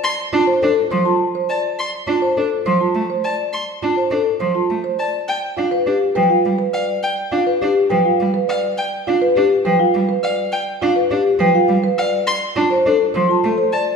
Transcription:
<<
  \new Staff \with { instrumentName = "Violin" } { \time 3/4 \key g \mixolydian \tempo 4 = 103 c'''16 r2 r16 a''16 r16 | c'''16 r2 r16 a''16 r16 | c'''16 r2 r16 a''16 r16 | g''16 r2 r16 f''16 r16 |
g''16 r2 r16 f''16 r16 | g''16 r2 r16 f''16 r16 | g''16 r2 r16 f''16 r16 | c'''16 r2 r16 a''16 r16 | }
  \new Staff \with { instrumentName = "Vibraphone" } { \time 3/4 \key g \mixolydian r8 a''16 c''16 a'16 r16 c'''16 a''16 r8 d''16 r16 | r8 a''16 c''16 a'16 r16 c'''16 a''16 r8 d''16 r16 | r8 a''16 c''16 a'16 r16 c'''16 a''16 r8 d''16 r16 | r8 f''16 b'16 g'16 r16 g''16 f''16 r8 d''16 r16 |
r8 f''16 b'16 g'16 r16 g''16 f''16 r8 d''16 r16 | r8 f''16 b'16 g'16 r16 g''16 f''16 r8 d''16 r16 | r8 f''16 b'16 g'16 r16 g''16 f''16 r8 d''16 r16 | r8 a''16 c''16 a'16 r16 c'''16 a''16 a'16 r16 d''16 r16 | }
  \new Staff \with { instrumentName = "Marimba" } { \time 3/4 \key g \mixolydian r8 f'16 c''16 r8 c''16 f'16 r16 c''16 r8 | r8 f'16 c''16 r8 c''16 f'16 r16 c''16 r8 | r8 f'16 c''16 r8 c''16 f'16 r16 c''16 r8 | r8 f'16 b'16 r8 b'16 f'16 r16 b'16 r8 |
r8 f'16 b'16 r8 b'16 f'16 r16 b'16 r8 | r8 f'16 b'16 r8 b'16 f'16 r16 b'16 r8 | r8 f'16 b'16 r8 b'16 f'16 r16 b'16 r8 | r8 f'16 c''16 r8 c''16 f'16 r16 c''16 r8 | }
  \new Staff \with { instrumentName = "Cello" } { \time 3/4 \key g \mixolydian r8 d'16 r16 d'16 r16 f16 r4 r16 | r8 d'16 r16 d'16 r16 f16 r16 a16 r8. | r8 d'16 r16 d'16 r16 f16 r16 a16 r8. | r8 d'16 r16 d'16 r16 f16 r16 g16 r8. |
r8 d'16 r16 d'16 r16 f16 r16 g16 r8. | r8 d'16 r16 d'16 r16 f16 r16 g16 r8. | r8 d'16 r16 d'16 r16 f16 r16 g16 r8. | r8 d'16 r16 d'16 r16 f16 r16 a16 r8. | }
>>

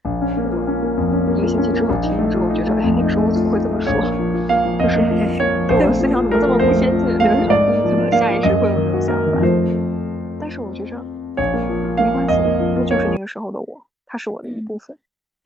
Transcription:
<<
  \new Staff \with { instrumentName = "Grand piano" } { \time 6/8 \key bes \minor \tempo 4. = 65 r2. | r2. | des''4 f''8 ees''4 des''8 | c''4 bes'8 c''4 f''8 |
d''4 f''8 ees''4 bes'8 | c''4. r4. | des''4 f''8 ees''4 des''8 | }
  \new Staff \with { instrumentName = "Grand piano" } { \time 6/8 \key bes \minor bes,,16 des'16 bes16 f'16 des'16 bes16 f,16 des'16 bes16 f'16 des'16 bes16 | bes,,16 ees'16 a16 f'16 ees'16 a16 f,16 ees'16 a16 f'16 ees'16 a16 | bes,,16 bes16 f16 f'16 bes16 f16 f,16 bes16 f16 f'16 bes16 f16 | bes,,16 a16 f16 f'16 a16 f16 f,16 a16 f16 f'16 a16 f16 |
aes,16 bes16 f16 f'16 bes16 f16 ges,16 bes16 ees16 ges'16 bes16 ees16 | <f, f a f'>2. | bes,,16 bes16 f16 f'16 bes16 f16 f,16 bes16 f16 f'16 bes16 f16 | }
>>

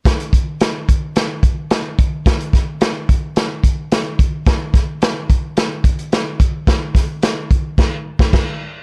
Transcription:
\new DrumStaff \with { instrumentName = "Drums" } \drummode { \time 4/4 \tempo 4 = 109 <hh bd sn>16 hh16 <hh bd>8 <hh sn>8 <hh bd>8 <hh sn>8 <hh bd>8 <hh sn>8 <hh bd>8 | <hh bd sn>16 hh16 <hh bd sn>8 <hh sn>8 <hh bd>8 <hh sn>8 <hh bd>8 <hh sn>8 <hh bd>8 | <hh bd sn>8 <hh bd sn>8 <hh sn>8 <hh bd>8 <hh sn>8 <hh bd>16 hh16 <hh sn>8 <hh bd>8 | <hh bd sn>8 <hh bd sn>8 <hh sn>8 <hh bd>8 <cymc bd sn>8. <bd sn>16 <cymc bd sn>4 | }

